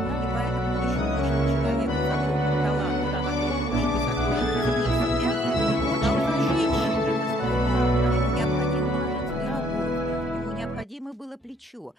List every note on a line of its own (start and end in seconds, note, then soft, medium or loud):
0.00 0.16 F#3 medium
0.00 0.96 F#3 medium
0.00 0.26 A3 medium
0.00 0.39 F#4 medium
0.00 0.62 A4 medium
0.00 0.97 A4 medium
0.00 0.50 D5 medium
0.00 0.99 D5 medium
0.00 0.95 D5 medium
0.00 0.73 F#5 medium
0.00 0.72 B5 loud
0.00 0.84 D6 medium
0.05 0.95 B1 medium
0.05 0.95 B2 medium
0.05 0.99 B2 medium
0.05 0.74 B3 medium
0.05 0.98 B3 medium
0.05 0.95 F#4 medium
0.05 0.95 A4 medium
0.05 1.45 F#5 medium
0.17 0.99 F#3 medium
0.28 0.99 A3 medium
0.51 0.99 D5 medium
0.74 0.96 C#4 medium
0.74 0.97 C#6 loud
0.95 1.88 C#2 medium
0.95 1.88 C#3 medium
0.95 1.90 C#3 medium
0.95 1.87 E3 medium
0.95 1.88 A#3 medium
0.95 1.20 D#4 loud
0.95 1.86 E4 medium
0.95 1.87 A#4 medium
0.95 1.87 C#5 medium
0.95 1.89 E5 medium
0.95 1.20 D#6 loud
1.08 1.90 C#4 medium
1.19 1.90 A#3 medium
1.19 1.64 C#4 medium
1.19 1.65 C#6 loud
1.31 1.90 E4 medium
1.42 1.64 E5 medium
1.42 1.88 E5 medium
1.54 1.90 A#4 medium
1.65 1.88 A#3 medium
1.65 1.90 E5 medium
1.65 1.73 A#5 loud
1.77 1.90 E6 medium
1.86 3.67 D2 medium
1.86 3.67 D3 medium
1.86 3.73 D3 medium
1.86 3.39 F#3 medium
1.86 2.09 B3 medium
1.86 2.31 B3 medium
1.86 2.31 D4 medium
1.86 2.32 F#4 medium
1.86 3.39 B4 medium
1.86 3.39 D5 medium
1.86 2.32 F#5 medium
1.86 3.40 F#5 loud
1.86 2.11 B5 loud
1.99 3.47 D4 medium
2.10 3.36 B3 medium
2.10 2.33 C#4 medium
2.10 2.34 C#6 loud
2.23 3.25 F#4 medium
2.32 2.77 B3 medium
2.32 2.79 B3 medium
2.32 2.78 D4 medium
2.32 2.78 F#4 medium
2.32 5.58 D5 medium
2.32 2.78 F#5 medium
2.32 2.78 B5 loud
2.45 3.13 B4 medium
2.68 2.90 D6 medium
2.78 3.02 F#3 loud
2.78 3.24 B3 medium
2.78 3.23 D4 medium
2.78 3.24 F#4 medium
2.78 3.02 F#5 loud
2.78 3.25 F#5 medium
2.91 5.58 D6 medium
3.02 3.26 B3 loud
3.02 3.74 F#5 medium
3.02 3.25 B5 loud
3.14 4.28 B4 medium
3.24 3.70 B3 medium
3.24 3.70 D4 medium
3.24 3.48 D4 loud
3.24 3.70 F#4 medium
3.24 3.73 F#4 medium
3.24 3.71 F#5 loud
3.24 3.48 D6 loud
3.37 3.59 B3 medium
3.47 3.60 C#4 loud
3.47 5.58 D4 medium
3.47 3.70 C#6 loud
3.60 3.93 B3 medium
3.70 3.75 B1 loud
3.70 5.58 B2 medium
3.70 3.76 B2 loud
3.70 7.41 E3 medium
3.70 3.75 B3 medium
3.70 4.39 D4 loud
3.70 3.76 E4 medium
3.70 5.52 G#4 loud
3.70 5.53 G#4 loud
3.70 4.14 D5 loud
3.70 7.37 E5 medium
3.70 7.37 E5 loud
3.70 4.38 D6 loud
3.82 3.87 B2 medium
3.82 5.31 G#3 medium
3.82 3.87 B3 medium
3.82 3.88 D4 medium
3.93 3.99 B1 medium
3.93 3.98 B2 medium
3.93 5.19 B3 medium
3.93 3.99 B3 medium
4.05 4.10 B2 medium
4.05 4.10 B3 medium
4.05 4.10 D4 medium
4.05 5.08 G#4 medium
4.17 4.22 B1 loud
4.17 4.22 B2 loud
4.17 4.22 B3 loud
4.17 4.22 E4 medium
4.17 6.01 E5 medium
4.17 4.64 F#5 loud
4.29 4.33 B2 medium
4.29 4.34 B3 medium
4.29 4.34 D4 medium
4.29 4.96 B4 medium
4.39 4.44 B1 medium
4.39 4.45 B2 medium
4.39 4.45 B3 medium
4.39 4.63 A4 loud
4.39 4.62 G#5 medium
4.39 4.63 A6 loud
4.52 4.57 B2 loud
4.52 4.57 B3 loud
4.52 4.57 E4 loud
4.62 4.67 B1 medium
4.62 4.68 B2 medium
4.62 4.69 B3 medium
4.62 4.70 D4 medium
4.62 4.86 G#4 loud
4.62 6.03 E5 medium
4.62 4.85 G#5 medium
4.62 4.86 G#6 loud
4.75 4.79 B2 medium
4.75 4.81 B3 medium
4.85 4.90 B1 loud
4.85 4.91 B2 loud
4.85 4.92 B3 loud
4.85 5.34 E4 loud
4.85 4.93 E4 loud
4.85 5.58 G#5 medium
4.85 5.33 E6 loud
4.97 5.02 B2 medium
4.97 5.04 B3 medium
4.97 5.05 D4 medium
4.97 5.57 B4 medium
5.08 5.13 B1 medium
5.08 5.14 B2 medium
5.08 5.16 B3 medium
5.08 5.58 G#4 medium
5.20 5.25 B2 loud
5.20 5.43 B3 medium
5.20 5.27 B3 medium
5.20 5.27 E4 loud
5.32 5.58 G#3 medium
5.32 5.56 F#4 loud
5.32 5.55 F#6 loud
5.43 5.48 B2 medium
5.43 5.58 B3 medium
5.43 5.51 B3 medium
5.54 5.59 C#2 loud
5.54 5.60 C#3 loud
5.54 7.43 C#3 medium
5.54 5.61 A3 loud
5.54 5.79 E4 loud
5.54 5.62 E4 loud
5.54 8.35 A4 loud
5.54 7.37 A4 loud
5.54 5.78 E6 loud
5.67 5.71 C#3 medium
5.67 5.73 A3 medium
5.67 7.05 C#4 medium
5.67 5.73 C#4 medium
5.78 5.83 C#2 medium
5.78 5.84 C#3 medium
5.78 5.84 A3 medium
5.78 6.93 A3 medium
5.78 6.24 C#6 loud
5.82 6.26 C#4 loud
5.90 5.95 C#3 medium
5.90 5.96 A3 medium
5.90 5.96 C#4 medium
5.90 6.12 A4 medium
6.01 6.06 C#2 loud
6.01 6.07 C#3 loud
6.01 6.06 A3 medium
6.01 6.06 E4 loud
6.01 7.39 A5 loud
6.13 6.18 C#3 medium
6.13 6.19 A3 medium
6.13 6.20 C#4 medium
6.13 6.82 A4 medium
6.24 6.29 C#2 medium
6.24 6.30 C#3 medium
6.24 6.31 A3 medium
6.24 6.49 D4 loud
6.24 6.48 A5 medium
6.24 6.47 D6 loud
6.36 6.41 C#3 loud
6.36 6.42 A3 loud
6.36 6.42 E4 loud
6.48 6.53 C#2 medium
6.48 6.52 C#3 medium
6.48 6.53 A3 medium
6.48 6.53 C#4 medium
6.48 6.94 E4 loud
6.48 6.70 A5 medium
6.48 6.94 E6 loud
6.59 6.64 C#3 medium
6.59 6.64 A3 medium
6.71 6.75 C#2 loud
6.71 6.76 C#3 loud
6.71 6.76 A3 loud
6.71 6.76 E4 medium
6.71 8.36 A5 medium
6.82 6.87 C#3 medium
6.82 6.88 A3 medium
6.82 6.88 C#4 medium
6.94 6.99 C#2 medium
6.94 6.99 C#3 medium
6.94 7.16 A3 medium
6.94 6.99 A3 medium
6.94 7.41 A3 medium
6.94 7.40 A5 loud
7.06 7.10 C#3 loud
7.06 7.10 A3 medium
7.06 7.28 C#4 medium
7.06 7.10 E4 loud
7.17 7.63 A3 medium
7.29 7.34 C#3 medium
7.29 7.34 A3 medium
7.29 7.43 C#4 medium
7.39 8.31 B1 medium
7.39 8.36 B2 medium
7.39 8.30 B2 medium
7.39 9.30 F#3 medium
7.39 8.30 A3 medium
7.39 8.30 F#4 medium
7.39 8.31 B4 medium
7.39 9.26 D5 medium
7.39 8.31 D5 medium
7.39 7.89 F#5 medium
7.39 8.11 B5 loud
7.45 8.13 B3 loud
7.53 9.32 F#3 medium
7.64 8.36 A3 medium
7.87 9.32 D5 medium
7.87 8.35 E5 medium
7.99 8.36 A4 medium
8.11 8.36 C#4 medium
8.11 8.34 C#6 loud
8.23 9.32 D6 medium
8.33 9.30 D2 medium
8.33 9.32 D3 medium
8.33 8.80 B3 medium
8.33 8.82 D4 medium
8.33 8.80 F#4 medium
8.33 9.73 B4 medium
8.33 8.81 B4 medium
8.33 8.81 D5 medium
8.33 8.83 D6 loud
8.58 9.41 B3 medium
8.71 8.93 F#4 medium
8.81 9.28 B3 medium
8.81 9.29 B3 medium
8.81 9.28 F#4 medium
8.81 9.65 B4 medium
8.81 9.28 B4 medium
8.81 9.29 D5 medium
8.81 9.31 F#5 medium
8.81 9.29 B5 medium
8.94 9.32 F#4 medium
9.06 9.32 F#5 medium
9.19 10.00 B5 medium
9.29 10.85 E1 medium
9.29 10.85 E2 medium
9.29 10.85 E3 medium
9.29 10.74 G#3 medium
9.29 10.85 B3 medium
9.29 10.85 E4 medium
9.29 10.85 B4 medium
9.29 10.85 E5 medium
9.29 10.74 G#5 medium
9.42 10.85 B3 medium
9.54 9.76 E4 soft
9.66 10.72 B4 soft
9.78 10.84 E4 medium
9.78 10.46 B4 medium
10.01 10.24 B5 soft
10.25 10.48 B5 medium
10.38 10.60 E5 medium
10.49 10.75 C#5 medium
10.49 10.85 B5 soft
10.61 10.85 E5 soft
10.73 10.85 B4 soft
10.73 10.85 D5 medium